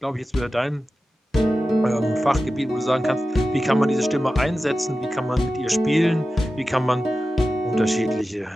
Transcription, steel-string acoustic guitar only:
1.34 1.95 B2 medium
1.34 2.33 D#3 soft
1.34 1.69 A3 medium
1.34 2.02 D#4 soft
1.34 2.69 F#4 soft
1.69 3.68 A3 medium
2.02 3.03 D#4 medium
2.35 2.95 D#3 medium
2.69 3.36 F#4 soft
3.04 4.01 D#4 medium
3.36 3.96 B2 medium
3.36 4.69 F#4 medium
3.69 5.33 A3 soft
4.02 5.02 D#4 medium
4.35 4.96 D#3 medium
4.70 5.33 F#4 medium
5.03 5.33 D#4 medium
5.38 5.98 B2 medium
5.38 6.70 F#4 medium
5.71 7.72 A3 soft
6.04 7.04 D#4 medium
6.38 6.98 D#3 medium
6.72 7.37 F#4 medium
7.05 8.05 D#4 medium
7.38 7.98 B2 medium
7.38 8.21 F#4 medium
7.73 8.21 A3 soft
8.07 8.21 D#4 medium

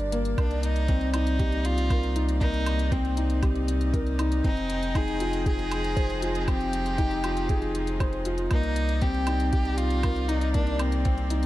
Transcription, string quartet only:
0.00 0.34 G3 medium
0.00 0.34 A#3 medium
0.00 4.41 D5 medium
0.37 4.41 C3 medium
0.37 4.40 G3 medium
0.37 4.40 A#3 medium
0.37 11.46 D#4 medium
4.44 8.47 F3 medium
4.44 8.47 G#3 loud
4.44 8.47 C4 medium
4.44 6.46 G5 medium
6.48 8.49 F4 medium
8.51 11.46 C3 medium
8.51 11.46 G3 medium
8.51 11.46 A#3 medium
8.51 11.46 D5 medium

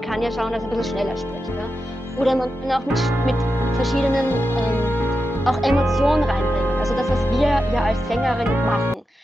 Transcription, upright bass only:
0.08 1.29 F1 medium
1.48 2.71 F1 medium
2.90 4.11 A#1 medium
4.31 5.21 A#1 medium
5.35 5.65 F#1 medium
5.70 6.90 F1 medium
7.08 7.98 F1 medium
8.13 8.42 G#1 medium
8.46 8.94 A#1 loud

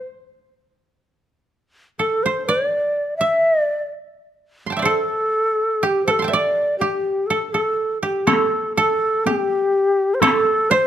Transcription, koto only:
0.00 1.24 C5 soft
1.99 3.90 A4 soft
2.26 3.97 C5 soft
2.49 4.09 D5 medium
3.21 4.70 E5 medium
4.66 5.96 A5 soft
4.66 5.80 C6 soft
4.72 6.07 G5 soft
4.77 6.33 D5 soft
4.77 6.26 E5 soft
4.82 6.07 A4 medium
4.82 6.54 C5 soft
5.83 6.81 G4 medium
6.08 7.30 A4 medium
6.19 7.48 A5 soft
6.19 7.32 C6 soft
6.24 7.77 E5 soft
6.24 7.59 G5 soft
6.33 7.93 D5 medium
6.81 8.02 G4 soft
7.30 7.54 A4 soft
7.54 8.27 A4 soft
8.03 9.26 G4 soft
8.27 8.77 A4 medium
8.77 10.22 A4 medium
9.26 10.86 G4 medium
10.22 10.86 A4 medium
10.71 10.86 C5 medium

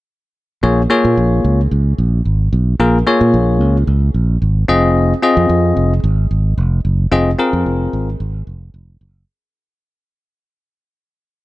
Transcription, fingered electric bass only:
0.63 0.85 A#1 loud
1.05 1.15 A#2 loud
1.17 1.39 A#1 medium
1.44 1.66 C#2 medium
1.71 1.93 C#2 medium
1.98 2.20 A#1 medium
2.25 2.47 G#1 medium
2.53 2.74 B1 loud
2.79 3.01 A#1 loud
3.21 3.35 A#2 loud
3.34 3.61 A#1 loud
3.61 3.82 C#2 medium
3.87 4.09 C#2 medium
4.14 4.36 A#1 medium
4.42 4.63 G#1 medium
4.69 5.12 F1 medium
5.37 5.47 F2 loud
5.49 5.71 F2 loud
5.77 5.98 F1 medium
6.04 6.26 G#1 loud
6.31 6.53 G#1 medium
6.58 6.79 F1 medium
6.85 7.07 F#1 medium
7.12 7.34 F1 loud
7.53 7.63 F2 medium
7.66 7.88 F1 medium
7.93 8.15 G#1 medium
8.20 8.42 G#1 medium
8.47 8.69 F1 medium
8.74 8.96 F1 medium
9.01 9.23 F#1 medium

